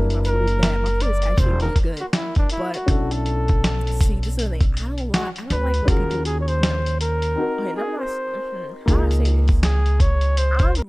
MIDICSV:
0, 0, Header, 1, 5, 480
1, 0, Start_track
1, 0, Tempo, 750000
1, 1843, Time_signature, 4, 2, 24, 8
1, 6927, End_track
2, 0, Start_track
2, 0, Title_t, "Flugelhorn"
2, 0, Program_c, 0, 56
2, 170, Note_on_c, 0, 70, 107
2, 651, Note_on_c, 0, 74, 91
2, 661, Note_off_c, 0, 70, 0
2, 890, Note_on_c, 0, 72, 88
2, 900, Note_off_c, 0, 74, 0
2, 1032, Note_off_c, 0, 72, 0
2, 1037, Note_on_c, 0, 70, 82
2, 1140, Note_off_c, 0, 70, 0
2, 1280, Note_on_c, 0, 66, 78
2, 1320, Note_off_c, 0, 66, 0
2, 1377, Note_on_c, 0, 64, 88
2, 1506, Note_off_c, 0, 64, 0
2, 1519, Note_on_c, 0, 62, 83
2, 1602, Note_off_c, 0, 62, 0
2, 1611, Note_on_c, 0, 64, 85
2, 1756, Note_on_c, 0, 66, 81
2, 1765, Note_off_c, 0, 64, 0
2, 1998, Note_on_c, 0, 69, 82
2, 2007, Note_off_c, 0, 66, 0
2, 2713, Note_off_c, 0, 69, 0
2, 3292, Note_on_c, 0, 66, 93
2, 3394, Note_off_c, 0, 66, 0
2, 3533, Note_on_c, 0, 71, 94
2, 3769, Note_on_c, 0, 70, 92
2, 3779, Note_off_c, 0, 71, 0
2, 4002, Note_off_c, 0, 70, 0
2, 4006, Note_on_c, 0, 68, 98
2, 4089, Note_off_c, 0, 68, 0
2, 4099, Note_on_c, 0, 73, 73
2, 4146, Note_on_c, 0, 72, 116
2, 4156, Note_off_c, 0, 73, 0
2, 4482, Note_off_c, 0, 72, 0
2, 4485, Note_on_c, 0, 70, 92
2, 4939, Note_off_c, 0, 70, 0
2, 4967, Note_on_c, 0, 68, 86
2, 5112, Note_on_c, 0, 72, 80
2, 5121, Note_off_c, 0, 68, 0
2, 5590, Note_off_c, 0, 72, 0
2, 6166, Note_on_c, 0, 68, 97
2, 6407, Note_on_c, 0, 73, 94
2, 6416, Note_off_c, 0, 68, 0
2, 6644, Note_on_c, 0, 72, 97
2, 6654, Note_off_c, 0, 73, 0
2, 6884, Note_off_c, 0, 72, 0
2, 6891, Note_on_c, 0, 70, 89
2, 6927, Note_off_c, 0, 70, 0
2, 6927, End_track
3, 0, Start_track
3, 0, Title_t, "Grand piano"
3, 0, Program_c, 1, 0
3, 0, Note_on_c, 1, 58, 72
3, 0, Note_on_c, 1, 62, 62
3, 0, Note_on_c, 1, 64, 64
3, 0, Note_on_c, 1, 70, 81
3, 1810, Note_off_c, 1, 58, 0
3, 1815, Note_off_c, 1, 62, 0
3, 1820, Note_off_c, 1, 64, 0
3, 1825, Note_off_c, 1, 70, 0
3, 1832, Note_on_c, 1, 61, 68
3, 1842, Note_on_c, 1, 62, 58
3, 1853, Note_on_c, 1, 64, 55
3, 1861, Note_on_c, 1, 69, 66
3, 3732, Note_off_c, 1, 61, 0
3, 3737, Note_off_c, 1, 62, 0
3, 3742, Note_off_c, 1, 64, 0
3, 3746, Note_off_c, 1, 69, 0
3, 3747, Note_on_c, 1, 61, 64
3, 3758, Note_on_c, 1, 65, 60
3, 3766, Note_on_c, 1, 66, 56
3, 3777, Note_on_c, 1, 68, 70
3, 4696, Note_off_c, 1, 61, 0
3, 4701, Note_off_c, 1, 65, 0
3, 4706, Note_off_c, 1, 66, 0
3, 4708, Note_on_c, 1, 60, 61
3, 4711, Note_off_c, 1, 68, 0
3, 4716, Note_on_c, 1, 63, 58
3, 4725, Note_on_c, 1, 66, 59
3, 4736, Note_on_c, 1, 70, 69
3, 5656, Note_off_c, 1, 60, 0
3, 5660, Note_off_c, 1, 63, 0
3, 5665, Note_off_c, 1, 66, 0
3, 5669, Note_on_c, 1, 58, 74
3, 5671, Note_off_c, 1, 70, 0
3, 5680, Note_on_c, 1, 63, 62
3, 5687, Note_on_c, 1, 65, 67
3, 5699, Note_on_c, 1, 68, 82
3, 6927, Note_off_c, 1, 58, 0
3, 6927, Note_off_c, 1, 63, 0
3, 6927, Note_off_c, 1, 65, 0
3, 6927, Note_off_c, 1, 68, 0
3, 6927, End_track
4, 0, Start_track
4, 0, Title_t, "Upright bass"
4, 0, Program_c, 2, 32
4, 0, Note_on_c, 2, 30, 99
4, 856, Note_off_c, 2, 30, 0
4, 881, Note_on_c, 2, 28, 86
4, 1063, Note_off_c, 2, 28, 0
4, 1843, Note_on_c, 2, 35, 102
4, 3257, Note_off_c, 2, 35, 0
4, 3523, Note_on_c, 2, 38, 88
4, 3704, Note_off_c, 2, 38, 0
4, 3762, Note_on_c, 2, 39, 101
4, 4697, Note_off_c, 2, 39, 0
4, 5682, Note_on_c, 2, 37, 100
4, 6927, Note_off_c, 2, 37, 0
4, 6927, End_track
5, 0, Start_track
5, 0, Title_t, "Drums"
5, 65, Note_on_c, 9, 42, 51
5, 129, Note_off_c, 9, 42, 0
5, 159, Note_on_c, 9, 42, 59
5, 223, Note_off_c, 9, 42, 0
5, 304, Note_on_c, 9, 42, 43
5, 368, Note_off_c, 9, 42, 0
5, 402, Note_on_c, 9, 38, 104
5, 402, Note_on_c, 9, 42, 100
5, 466, Note_off_c, 9, 38, 0
5, 466, Note_off_c, 9, 42, 0
5, 550, Note_on_c, 9, 42, 52
5, 614, Note_off_c, 9, 42, 0
5, 643, Note_on_c, 9, 42, 72
5, 707, Note_off_c, 9, 42, 0
5, 780, Note_on_c, 9, 42, 47
5, 844, Note_off_c, 9, 42, 0
5, 881, Note_on_c, 9, 36, 96
5, 882, Note_on_c, 9, 42, 97
5, 945, Note_off_c, 9, 36, 0
5, 946, Note_off_c, 9, 42, 0
5, 1023, Note_on_c, 9, 42, 42
5, 1029, Note_on_c, 9, 38, 34
5, 1087, Note_off_c, 9, 42, 0
5, 1093, Note_off_c, 9, 38, 0
5, 1125, Note_on_c, 9, 36, 80
5, 1126, Note_on_c, 9, 42, 64
5, 1189, Note_off_c, 9, 36, 0
5, 1190, Note_off_c, 9, 42, 0
5, 1260, Note_on_c, 9, 42, 46
5, 1324, Note_off_c, 9, 42, 0
5, 1364, Note_on_c, 9, 38, 99
5, 1364, Note_on_c, 9, 42, 91
5, 1428, Note_off_c, 9, 38, 0
5, 1428, Note_off_c, 9, 42, 0
5, 1504, Note_on_c, 9, 42, 38
5, 1512, Note_on_c, 9, 36, 86
5, 1568, Note_off_c, 9, 42, 0
5, 1576, Note_off_c, 9, 36, 0
5, 1597, Note_on_c, 9, 42, 70
5, 1661, Note_off_c, 9, 42, 0
5, 1753, Note_on_c, 9, 42, 48
5, 1817, Note_off_c, 9, 42, 0
5, 1843, Note_on_c, 9, 36, 112
5, 1843, Note_on_c, 9, 42, 87
5, 1907, Note_off_c, 9, 36, 0
5, 1907, Note_off_c, 9, 42, 0
5, 1991, Note_on_c, 9, 42, 55
5, 2055, Note_off_c, 9, 42, 0
5, 2085, Note_on_c, 9, 42, 56
5, 2149, Note_off_c, 9, 42, 0
5, 2228, Note_on_c, 9, 42, 40
5, 2236, Note_on_c, 9, 36, 92
5, 2292, Note_off_c, 9, 42, 0
5, 2300, Note_off_c, 9, 36, 0
5, 2330, Note_on_c, 9, 38, 117
5, 2331, Note_on_c, 9, 42, 100
5, 2394, Note_off_c, 9, 38, 0
5, 2395, Note_off_c, 9, 42, 0
5, 2478, Note_on_c, 9, 42, 49
5, 2542, Note_off_c, 9, 42, 0
5, 2564, Note_on_c, 9, 36, 86
5, 2568, Note_on_c, 9, 42, 72
5, 2628, Note_off_c, 9, 36, 0
5, 2632, Note_off_c, 9, 42, 0
5, 2707, Note_on_c, 9, 42, 49
5, 2771, Note_off_c, 9, 42, 0
5, 2809, Note_on_c, 9, 42, 86
5, 2873, Note_off_c, 9, 42, 0
5, 2947, Note_on_c, 9, 42, 45
5, 2948, Note_on_c, 9, 36, 85
5, 3011, Note_off_c, 9, 42, 0
5, 3012, Note_off_c, 9, 36, 0
5, 3052, Note_on_c, 9, 42, 65
5, 3116, Note_off_c, 9, 42, 0
5, 3185, Note_on_c, 9, 42, 45
5, 3249, Note_off_c, 9, 42, 0
5, 3289, Note_on_c, 9, 38, 98
5, 3290, Note_on_c, 9, 42, 83
5, 3353, Note_off_c, 9, 38, 0
5, 3354, Note_off_c, 9, 42, 0
5, 3429, Note_on_c, 9, 42, 40
5, 3493, Note_off_c, 9, 42, 0
5, 3522, Note_on_c, 9, 42, 69
5, 3586, Note_off_c, 9, 42, 0
5, 3672, Note_on_c, 9, 42, 44
5, 3736, Note_off_c, 9, 42, 0
5, 3763, Note_on_c, 9, 36, 118
5, 3764, Note_on_c, 9, 42, 82
5, 3827, Note_off_c, 9, 36, 0
5, 3828, Note_off_c, 9, 42, 0
5, 3909, Note_on_c, 9, 42, 49
5, 3973, Note_off_c, 9, 42, 0
5, 4002, Note_on_c, 9, 42, 62
5, 4066, Note_off_c, 9, 42, 0
5, 4147, Note_on_c, 9, 42, 40
5, 4211, Note_off_c, 9, 42, 0
5, 4245, Note_on_c, 9, 38, 107
5, 4245, Note_on_c, 9, 42, 98
5, 4309, Note_off_c, 9, 38, 0
5, 4309, Note_off_c, 9, 42, 0
5, 4393, Note_on_c, 9, 42, 51
5, 4457, Note_off_c, 9, 42, 0
5, 4485, Note_on_c, 9, 42, 77
5, 4549, Note_off_c, 9, 42, 0
5, 4622, Note_on_c, 9, 42, 51
5, 4686, Note_off_c, 9, 42, 0
5, 5682, Note_on_c, 9, 36, 113
5, 5684, Note_on_c, 9, 42, 90
5, 5746, Note_off_c, 9, 36, 0
5, 5748, Note_off_c, 9, 42, 0
5, 5829, Note_on_c, 9, 42, 53
5, 5893, Note_off_c, 9, 42, 0
5, 5921, Note_on_c, 9, 42, 62
5, 5985, Note_off_c, 9, 42, 0
5, 6065, Note_on_c, 9, 42, 40
5, 6073, Note_on_c, 9, 36, 92
5, 6129, Note_off_c, 9, 42, 0
5, 6137, Note_off_c, 9, 36, 0
5, 6163, Note_on_c, 9, 38, 108
5, 6164, Note_on_c, 9, 42, 110
5, 6227, Note_off_c, 9, 38, 0
5, 6228, Note_off_c, 9, 42, 0
5, 6309, Note_on_c, 9, 42, 46
5, 6373, Note_off_c, 9, 42, 0
5, 6399, Note_on_c, 9, 36, 89
5, 6401, Note_on_c, 9, 42, 70
5, 6463, Note_off_c, 9, 36, 0
5, 6465, Note_off_c, 9, 42, 0
5, 6536, Note_on_c, 9, 42, 48
5, 6600, Note_off_c, 9, 42, 0
5, 6638, Note_on_c, 9, 42, 94
5, 6702, Note_off_c, 9, 42, 0
5, 6777, Note_on_c, 9, 42, 49
5, 6782, Note_on_c, 9, 36, 92
5, 6841, Note_off_c, 9, 42, 0
5, 6846, Note_off_c, 9, 36, 0
5, 6881, Note_on_c, 9, 42, 66
5, 6927, Note_off_c, 9, 42, 0
5, 6927, End_track
0, 0, End_of_file